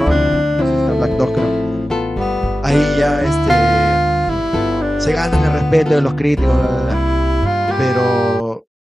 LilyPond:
<<
  \new Staff \with { instrumentName = "Tenor saxophone" } { \time 4/4 \key g \dorian \tempo 4 = 114 d'4 c'8 a2 r8 | b4 d'4 e'8 f'4. | e'4 d'8 b2 r8 | c'4 e'4 f'8 g'4. | }
  \new Staff \with { instrumentName = "Nylon-string guitar" } { \time 4/4 \key g \dorian << { <f c' e'>8 r8 <f c' e'>4. <f c' e'>4 <b f' a'>8~ | <b f' a'>4 <b f' a'>4 r8 <b f' a'>4.~ | <b f' a'>8 <b f' a'>4. <b f' a'>4 <b f' a'>8 r8 | <g bes f'>4 <g bes>4. <g bes f'>4. | } \\ { d2 a,2 | g2 d2 | g2 d2 | c2 g,2 | } >> }
  \new Staff \with { instrumentName = "Upright bass" } { \clef bass \time 4/4 \key g \dorian d,8 d,4. a,,2 | g,,8 g,,4. d,2 | g,,8 g,,4. d,2 | c,8 c,4. g,2 | }
>>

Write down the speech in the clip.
Roll, no sé si está Black Dog, creo. Ahí ya este mm, se ganan el respeto de los críticos, bla, bla, bla. pero